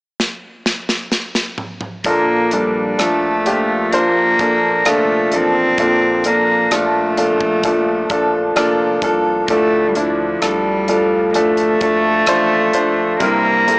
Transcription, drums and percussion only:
0.20 snare medium
0.66 snare medium
0.89 snare medium
1.12 snare medium
1.35 snare medium
1.58 mid tom medium
1.81 mid tom medium
2.04 kick medium
2.04 closed hi-hat medium
2.51 closed hi-hat medium
2.99 cross-stick medium
2.99 closed hi-hat medium
3.46 closed hi-hat medium
3.93 closed hi-hat medium
4.39 kick medium
4.39 closed hi-hat medium
4.85 cross-stick loud
4.85 closed hi-hat medium
5.32 closed hi-hat medium
5.78 kick medium
5.78 closed hi-hat medium
6.24 closed hi-hat medium
6.71 cross-stick loud
6.71 closed hi-hat medium
7.17 closed hi-hat medium
7.41 kick medium
7.63 kick medium
7.63 closed hi-hat medium
8.10 kick medium
8.10 closed hi-hat medium
8.56 cross-stick loud
8.56 closed hi-hat medium
9.02 kick medium
9.02 closed hi-hat medium
9.48 kick medium
9.48 closed hi-hat medium
9.95 closed hi-hat medium
10.42 cross-stick medium
10.42 closed hi-hat medium
10.88 closed hi-hat medium
11.34 closed hi-hat medium
11.57 closed hi-hat medium
11.81 kick medium
11.81 closed hi-hat medium
12.26 cross-stick loud
12.26 closed hi-hat medium
12.73 closed hi-hat medium
13.20 kick medium
13.20 closed hi-hat medium
13.68 closed hi-hat medium

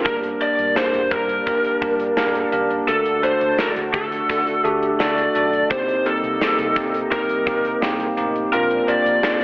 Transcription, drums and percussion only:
0.06 kick medium
0.06 closed hi-hat medium
0.23 closed hi-hat soft
0.41 closed hi-hat medium
0.59 closed hi-hat medium
0.76 snare medium
0.94 closed hi-hat soft
1.11 kick medium
1.11 closed hi-hat medium
1.29 closed hi-hat soft
1.47 kick medium
1.47 closed hi-hat medium
1.64 closed hi-hat soft
1.82 kick medium
1.82 closed hi-hat medium
2.00 closed hi-hat medium
2.17 snare loud
2.35 closed hi-hat soft
2.52 closed hi-hat medium
2.70 closed hi-hat soft
2.88 closed hi-hat medium
3.06 closed hi-hat soft
3.23 closed hi-hat medium
3.41 closed hi-hat medium
3.59 snare medium
3.76 closed hi-hat medium
3.94 kick medium
3.94 closed hi-hat medium
4.12 closed hi-hat soft
4.29 kick medium
4.29 closed hi-hat medium
4.47 closed hi-hat soft
4.65 closed hi-hat medium
4.83 closed hi-hat medium
5.00 snare loud
5.18 closed hi-hat soft
5.35 closed hi-hat medium
5.53 closed hi-hat soft
5.71 kick loud
5.71 closed hi-hat medium
5.88 closed hi-hat soft
6.06 closed hi-hat medium
6.24 closed hi-hat soft
6.41 snare loud
6.59 closed hi-hat medium
6.76 kick medium
6.76 closed hi-hat medium
6.94 closed hi-hat soft
7.12 kick medium
7.12 closed hi-hat medium
7.29 closed hi-hat soft
7.47 kick medium
7.47 closed hi-hat medium
7.65 closed hi-hat soft
7.82 snare loud
8.00 closed hi-hat medium
8.17 closed hi-hat medium
8.36 closed hi-hat soft
8.53 closed hi-hat medium
8.71 closed hi-hat soft
8.88 closed hi-hat medium
9.06 closed hi-hat soft
9.23 snare loud

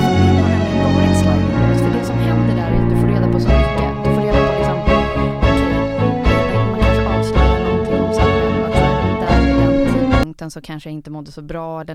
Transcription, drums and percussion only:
3.48 taiko medium
4.32 taiko medium
4.87 taiko medium
5.43 taiko medium
6.26 taiko medium
6.81 taiko medium
7.36 taiko medium
8.19 taiko medium
8.74 taiko medium
9.30 taiko medium
10.12 taiko medium

